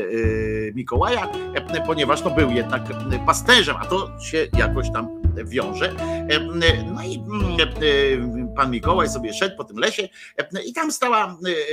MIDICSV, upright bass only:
0, 0, Header, 1, 2, 480
1, 0, Start_track
1, 0, Tempo, 716846
1, 161, Time_signature, 3, 2, 24, 8
1, 7267, End_track
2, 0, Start_track
2, 0, Title_t, "Upright bass"
2, 0, Program_c, 0, 32
2, 164, Note_on_c, 0, 33, 79
2, 383, Note_off_c, 0, 33, 0
2, 639, Note_on_c, 0, 40, 77
2, 1571, Note_off_c, 0, 40, 0
2, 1594, Note_on_c, 0, 45, 75
2, 2049, Note_off_c, 0, 45, 0
2, 2077, Note_on_c, 0, 33, 79
2, 3011, Note_off_c, 0, 33, 0
2, 3037, Note_on_c, 0, 33, 91
2, 3258, Note_off_c, 0, 33, 0
2, 3506, Note_on_c, 0, 40, 87
2, 4448, Note_off_c, 0, 40, 0
2, 4471, Note_on_c, 0, 45, 72
2, 4930, Note_off_c, 0, 45, 0
2, 4957, Note_on_c, 0, 33, 75
2, 5895, Note_off_c, 0, 33, 0
2, 5927, Note_on_c, 0, 33, 74
2, 6149, Note_off_c, 0, 33, 0
2, 7267, End_track
0, 0, End_of_file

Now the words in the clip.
Mikołaja, ponieważ no był jednak pasterzem, a to się jakoś tam wiąże. No i mm, pan Mikołaj sobie szedł po tym lesie i tam stała